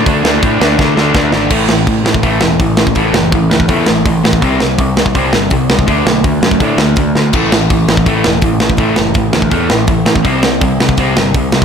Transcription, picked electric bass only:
X:1
M:4/4
L:1/8
Q:1/4=165
K:Dlyd
V:1 name="Picked electric bass" clef=bass
D,, D,, A,, D,, D,, D,, D,, G,,, | A,,,2 A,,, A,,, A,,, E,,, A,,, A,,, | A,,, F,,, A,,, D,, E,, A,,, A,,, A,,, | =C,,2 C,, C,, C,, =G,,, C,, ^C,, |
D,, B,,, D,, F,, A,, D,, D,, D,, | A,,,2 A,,, A,,, A,,, E,,, A,,, A,,, | A,,, F,,, A,,, D,, E,, A,,, A,,, A,,, | =C,,2 C,, C,, C,, =G,,, C,, C,, |]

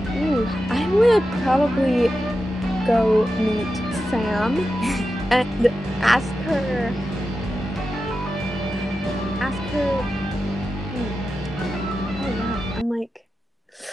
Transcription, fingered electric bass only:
X:1
M:4/4
L:1/8
Q:1/4=94
K:Bm
V:1 name="Fingered electric bass" clef=bass
B,,,,2 D,,,2 D,,,2 D,,,2 | B,,,,2 D,,,2 D,,,2 F,,,2 | G,,,2 B,,,2 B,,,2 B,,,2 | G,,,2 B,,,2 B,,,2 B,,,2 |
G,,,2 B,,,2 B,,,2 B,,,2 |]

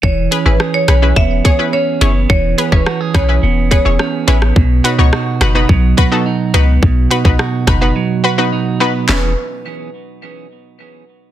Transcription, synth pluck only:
X:1
M:4/4
L:1/16
Q:1/4=106
K:E
V:1 name="Synth pluck"
z2 [GB] [CEGB] z2 [GB] [CEGB] z2 [Gc] [CEGB] z2 [CEGc] z | z2 [GB] [CEGc] z2 [GB] [CEGB] z2 [GB] [CEGc] z2 [CEGB] z | z2 [FB] [B,DFc] z2 [FB] [B,DFB] z2 [FB] [B,DFA] z2 [B,DFB] z | z2 [FB] [B,DFB] z2 [FB] [B,DFB] z2 [FB] [B,DFB] z2 [B,DFB] z |
[CEGB]2 z12 z2 |]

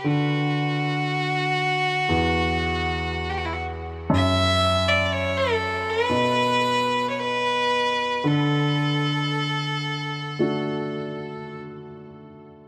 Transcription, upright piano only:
X:1
M:4/4
L:1/8
Q:1/4=58
K:D
V:1 name="Upright piano" clef=bass
D,4 E,,4 | F,,4 B,,4 | D,4 [A,DF]4 |]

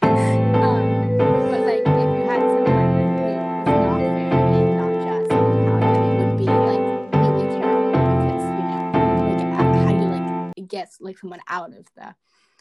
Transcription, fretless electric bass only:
X:1
M:4/4
L:1/16
Q:"Swing 16ths" 1/4=91
K:Am
V:1 name="Fretless electric bass" clef=bass
A,,,8 z3 G,,, z4 | F,,,2 z4 E,,,2 z2 F,,,2 z4 | A,,,8 z3 G,,, z4 | F,,,2 z4 E,,,2 z2 F,,,2 z4 |]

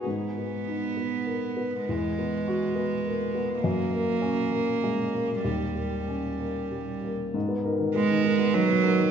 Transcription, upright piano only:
X:1
M:3/4
L:1/16
Q:1/4=99
K:G#m
V:1 name="Upright piano"
G,,2 B,2 D2 B,2 A2 B,2 | E,,2 B,2 F2 B,2 A,2 B,2 | F,,2 A,2 C2 A,2 G,2 A,2 | D,,2 A,2 C2 A,2 =G,2 A,2 |
G,, B, [DA] D, B, D, [DA] B, D, B, [DA] D, |]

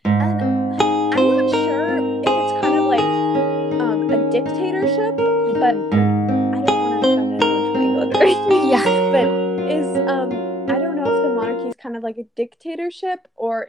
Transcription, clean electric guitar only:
X:1
M:4/4
L:1/8
Q:"Swing 16ths" 1/4=82
K:Ab
V:1 name="Clean electric guitar"
z2 A c B2 A G | A6- A z | z2 A c B2 A G | B6- B z |]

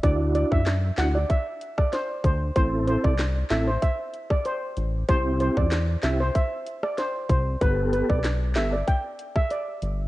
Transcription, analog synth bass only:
X:1
M:4/4
L:1/16
Q:1/4=95
K:Ador
V:1 name="Analog synth bass" clef=bass
D,,3 F,,3 D,,2 z6 D,,2 | A,,,3 C,,3 A,,,2 z6 A,,,2 | C,,3 E,,3 C,,2 z6 C,,2 | G,,,3 B,,,3 G,,,2 z6 G,,,2 |]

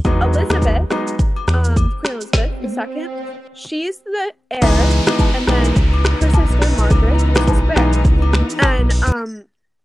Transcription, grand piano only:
X:1
M:4/4
L:1/16
Q:"Swing 16ths" 1/4=105
K:C#m
V:1 name="Grand piano"
[F,G,B,D]3 [F,G,B,D] z2 [F,G,B,D]2 z8 | z16 | [E,G,B,D]3 [E,G,B,D] z2 [E,G,B,D]2 z8 | z3 [E,G,B,D] z2 [E,G,B,D]2 z8 |]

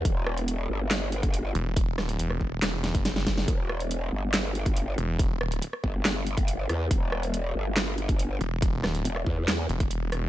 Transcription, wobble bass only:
X:1
M:4/4
L:1/8
Q:1/4=140
K:Em
V:1 name="Wobble bass" clef=bass
E,,,3 G,,,4 z | z8 | E,,,3 G,,,4 z | z3 G,,,4 E,, |
E,,,3 G,,,4 z | z2 E,,, E,,2 z3 |]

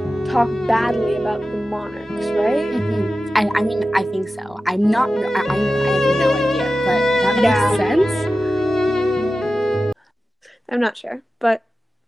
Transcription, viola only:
X:1
M:4/4
L:1/16
Q:1/4=51
K:C#m
V:1 name="Viola"
F4 E8 z2 G B | c4 B4 G E F4 G2 |]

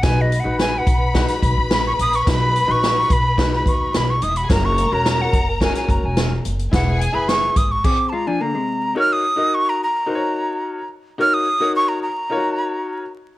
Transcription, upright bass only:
X:1
M:4/4
L:1/16
Q:1/4=108
K:B
V:1 name="Upright bass" clef=bass
B,,,3 A,,,3 B,,,3 z B,,, A,,,3 A,,,2 | B,,,3 A,,,3 B,,,4 D,,2 B,,,2 E,,,2 | F,,,3 E,,,3 F,,,3 z F,,, E,,,3 F,,,2 | E,,,3 F,,,3 G,,,2 z8 |
[K:Ebdor] z16 | z16 |]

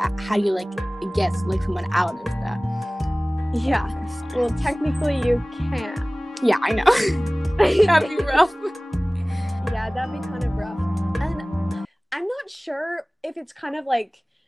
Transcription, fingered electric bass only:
X:1
M:4/4
L:1/8
Q:1/4=81
K:Ebmix
V:1 name="Fingered electric bass" clef=bass
z3 F,,2 A,, B,, B,, | E,,4 B,,, E,, B,,, E,, | z3 E,,2 G,, z2 | F,,4 C,, F,, C,, F,, |]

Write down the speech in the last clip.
how do you like get like someone out of the Yeah. office Well, technically, you can't. yeah i know that'd be rough Yeah, that'd be kind of rough. And I'm not sure if it's kind of like